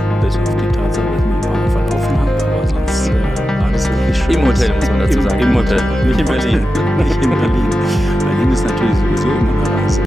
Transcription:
Already playing: G#1 D#3 F3 G#3 C4 F4 C5
0.10 G#3
0.22 kick
0.34 F3
0.46 D#3, closed hi-hat
0.58 F3
0.70 kick
0.82 D#3
0.94 F3, closed hi-hat
1.06 G#3
1.19 kick
1.30 F3
1.43 D#3, closed hi-hat
1.55 F3
1.67 kick
1.79 D#3
1.91 F4, closed hi-hat
2.03 G#3
2.15 kick
2.27 C4
2.39 D#4, closed hi-hat
2.52 D#3
2.64 C2 G3 C4 G4, kick
2.76 D#3
2.88 G3, closed hi-hat
3.00 C4
3.12 kick
3.24 G3
3.36 D#3, closed hi-hat
3.49 G3
3.60 kick
3.73 D#3
3.85 G3, closed hi-hat
3.97 C4
4.09 kick
4.21 G3
4.33 D#3, closed hi-hat
4.45 G3
4.57 kick
4.69 D#3
4.81 G3, closed hi-hat
4.94 C4
5.06 kick
5.18 G3
5.30 D#3, closed hi-hat
5.42 G3
5.54 kick
5.66 D#3
5.78 G3, closed hi-hat
5.90 C4
6.02 kick
6.15 G3
6.27 D#3, closed hi-hat
6.38 G3
6.51 G1 D3 A#3 F4 A#4, kick
6.63 D3
6.75 F3, closed hi-hat
6.87 G3
6.99 kick
7.11 F3
7.23 D3, closed hi-hat
7.35 F3
7.48 kick
7.59 D3
7.71 F3, closed hi-hat
7.84 G3
7.96 kick
8.08 F3
8.20 D3, closed hi-hat
8.32 F3
8.44 kick
8.56 D3
8.68 F3, closed hi-hat
8.81 G3
8.93 kick
9.05 F3
9.17 D3, closed hi-hat
9.29 F3
9.41 kick, swell
9.53 D3
9.65 F3, closed hi-hat
9.77 G3
9.89 kick
10.02 F3

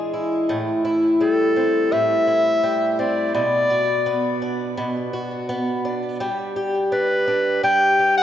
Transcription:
Already playing: E3 G#3 D4 G#4
0.14 E4
0.49 A2
0.85 E4
1.20 G3 A4
1.56 C4
1.92 A2 E5
2.27 E4
2.63 G3
2.92 E5
2.99 C4 D5
3.34 B2 D5
3.70 F#4
4.06 B3
4.42 D4
4.77 B2
5.13 F#4
5.49 B3
5.85 D4
6.20 G3
6.56 G4
6.92 D4 B4
7.27 D4
7.63 G3 G5
7.99 G4
8.17 F#5

